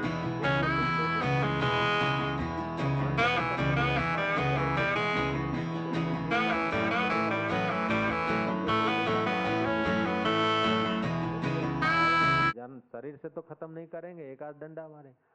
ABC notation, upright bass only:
X:1
M:4/4
L:1/8
Q:1/4=153
K:E
V:1 name="Upright bass" clef=bass
E,,, B,,, C,,2 E,,2 C,,2 | E,,, B,,, C,,2 E,,2 C,,2 | E,,, B,,, C,,2 E,,2 C,,2 | E,,, B,,, C,,2 E,,2 B,,,2 |
A,,, E,, F,,2 A,,2 F,,2 | A,,, E,, F,,2 A,,2 F,,2 | A,,, E,, F,,2 A,,2 F,,2 | E,,, B,,, C,,2 E,,2 C,,2 |]